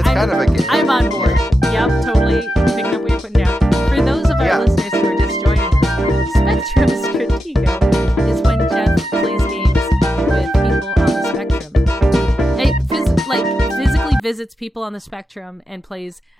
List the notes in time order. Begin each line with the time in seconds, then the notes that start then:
0.06 C2 E5, muted clean electric guitar stroke, kick, closed hi-hat
0.20 E4 A#4 D5, closed hi-hat
0.31 G3 A#3 D4 E4 G5, muted clean electric guitar stroke, closed hi-hat
0.47 E2, muted clean electric guitar stroke, kick, closed hi-hat
0.56 A#5, muted clean electric guitar stroke, snare, tambourine
0.72 G3 A#3 D4 E4 A#4, muted clean electric guitar stroke, closed hi-hat
0.82 E4 A#4 D5, snare, closed hi-hat
0.99 G3 E4 A#4, muted clean electric guitar stroke, kick, closed hi-hat
1.09 C6, muted clean electric guitar stroke, closed hi-hat
1.24 C2 E4 A#4 D5, kick, snare, closed hi-hat
1.35 G3 E4 A#4 A#5, muted clean electric guitar stroke, kick, closed hi-hat
1.50 C2, muted clean electric guitar stroke, kick, closed hi-hat
1.62 A#1 G3 E4 A#4 G5, snare, tambourine
1.77 G3 A#3 D4 E4, muted clean electric guitar stroke, snare, closed hi-hat
1.86 C2 E4 A#4 D5 G5, open hi-hat
2.03 muted clean electric guitar stroke, snare, closed hi-hat
2.14 C2 G3 A#3 D4 E4, muted clean electric guitar stroke, kick, closed hi-hat
2.29 E4 A#4 D5, snare, closed hi-hat
2.40 muted clean electric guitar stroke, closed hi-hat
2.56 E2 G3 A#3 D4 G4, muted clean electric guitar stroke, kick, snare, closed hi-hat
2.67 muted clean electric guitar stroke, snare, tambourine
2.82 G3 E4 A#4, muted clean electric guitar stroke, closed hi-hat
2.92 E4 A#4 D5, closed hi-hat
3.09 G3 E4 A#4, muted clean electric guitar stroke, kick, closed hi-hat
3.19 muted clean electric guitar stroke, closed hi-hat
3.35 C2 E4 A#4 D5, kick, closed hi-hat
3.45 G3 E4 A#4, muted clean electric guitar stroke, kick, closed hi-hat
3.60 C2 G3 A#3 D4 G4, muted clean electric guitar stroke, kick, closed hi-hat
3.71 A#1 G3 E4 A#4, snare, tambourine
3.87 muted clean electric guitar stroke, kick, snare
3.97 C2 G3 A#3 D4 E4 A#4 D5, open hi-hat
4.14 muted clean electric guitar stroke, snare, closed hi-hat
4.24 C2 E5, muted clean electric guitar stroke, kick, closed hi-hat
4.40 E4 A#4 D5, closed hi-hat
4.51 G3 A#3 D4 G4 G5, muted clean electric guitar stroke, closed hi-hat
4.67 E2, muted clean electric guitar stroke, kick, closed hi-hat
4.77 A#5, muted clean electric guitar stroke, snare, tambourine
4.93 G3 A#3 D4 E4 A#4, muted clean electric guitar stroke, closed hi-hat
5.03 E4 A#4 D5, snare, closed hi-hat
5.19 G3 E4 A#4, muted clean electric guitar stroke, kick, closed hi-hat
5.29 C6, muted clean electric guitar stroke, closed hi-hat
5.45 C2 E4 A#4 D5, kick, snare, closed hi-hat
5.56 G3 E4 A#4 C6, muted clean electric guitar stroke, kick, closed hi-hat
5.71 C2, muted clean electric guitar stroke, kick, closed hi-hat
5.82 A#1 G3 E4 A#4 G5, muted clean electric guitar stroke, snare, tambourine
5.98 G3 A#3 D4 G4, muted clean electric guitar stroke, snare, closed hi-hat
6.04 C6
6.08 C2 E4 A#4 D5 A#5, open hi-hat
6.24 muted clean electric guitar stroke, snare, closed hi-hat
6.35 C2 G3 A#3 D4 E4, muted clean electric guitar stroke, kick, closed hi-hat
6.50 E4 A#4 D5, snare, closed hi-hat
6.62 muted clean electric guitar stroke, closed hi-hat
6.76 E2 G3 A#3 D4 G4, muted clean electric guitar stroke, kick, snare, closed hi-hat
6.88 muted clean electric guitar stroke, snare, tambourine
7.04 G3 E4 A#4, muted clean electric guitar stroke, closed hi-hat
7.13 E4 A#4 D5, open hi-hat
7.29 G3 E4 A#4, muted clean electric guitar stroke, kick, closed hi-hat
7.40 muted clean electric guitar stroke, closed hi-hat
7.55 C2 E4 A#4 D5, kick, closed hi-hat
7.66 G3 E4 A#4, muted clean electric guitar stroke, kick, closed hi-hat
7.81 C2 G3 A#3 D4 G4, muted clean electric guitar stroke, kick, closed hi-hat
7.92 A#1 G3 E4 A#4, snare, tambourine
8.07 muted clean electric guitar stroke, kick, snare, closed hi-hat
8.17 C2 G3 A#3 D4 E4 A#4 D5, open hi-hat
8.34 muted clean electric guitar stroke, snare, closed hi-hat
8.44 C2 E5, muted clean electric guitar stroke, kick, closed hi-hat
8.60 E4 A#4 D5, closed hi-hat
8.70 G3 A#3 D4 E4 G5, muted clean electric guitar stroke, closed hi-hat
8.86 E2, muted clean electric guitar stroke, kick, closed hi-hat
8.97 A#5, muted clean electric guitar stroke, snare, tambourine
9.12 G3 A#3 D4 E4 A#4, muted clean electric guitar stroke, closed hi-hat
9.23 E4 A#4 D5 C6, snare, closed hi-hat
9.39 G3 E4 A#4, muted clean electric guitar stroke, kick, closed hi-hat
9.49 muted clean electric guitar stroke, closed hi-hat
9.65 C2, kick, snare, closed hi-hat
9.75 G3 E4 A#4 D5 A#5, kick, closed hi-hat
9.90 C2, muted clean electric guitar stroke, kick, closed hi-hat
10.02 A#1 G3 E4 A#4 G5, snare, tambourine
10.17 G3 A#3 D4 E4, muted clean electric guitar stroke, snare, closed hi-hat
10.27 C2 E4 A#4 D5 G5, open hi-hat
10.43 muted clean electric guitar stroke, snare, closed hi-hat
10.54 C2 G3 A#3 D4 G4, muted clean electric guitar stroke, kick, closed hi-hat
10.69 E4 A#4 D5, snare, closed hi-hat
10.81 muted clean electric guitar stroke, closed hi-hat
10.96 E2 G3 A#3 D4 E4, muted clean electric guitar stroke, kick, snare, closed hi-hat
11.07 muted clean electric guitar stroke, snare, tambourine
11.24 G3 E4 A#4, muted clean electric guitar stroke, closed hi-hat
11.34 E4 A#4 D5, closed hi-hat
11.50 G3 E4 A#4, muted clean electric guitar stroke, kick, closed hi-hat
11.60 muted clean electric guitar stroke, closed hi-hat
11.75 C2 E4 A#4 D5, kick, closed hi-hat
11.86 G3 E4 A#4, muted clean electric guitar stroke, kick, closed hi-hat
12.01 C2 G3 A#3 D4 G4, muted clean electric guitar stroke, kick, closed hi-hat
12.12 A#1 G3 E4 A#4, snare, tambourine
12.28 muted clean electric guitar stroke, kick, snare, closed hi-hat
12.38 C2 G3 A#3 D4 E4 A#4 D5, open hi-hat
12.54 muted clean electric guitar stroke, snare, closed hi-hat
12.64 C2 A#5, kick, closed hi-hat
12.80 closed hi-hat
12.90 G3 A#3 D4 E4 C6, closed hi-hat
13.06 E2, kick, closed hi-hat
13.17 A#5, snare, tambourine
13.32 G3 A#3 D4 E4 A#4, closed hi-hat
13.44 A#5, snare, open hi-hat
13.59 G3 E4 A#4, kick, closed hi-hat
13.70 G5, closed hi-hat
13.86 C2, kick, snare, closed hi-hat
13.96 G3 E4 A#4, kick, closed hi-hat
14.11 C2, kick, closed hi-hat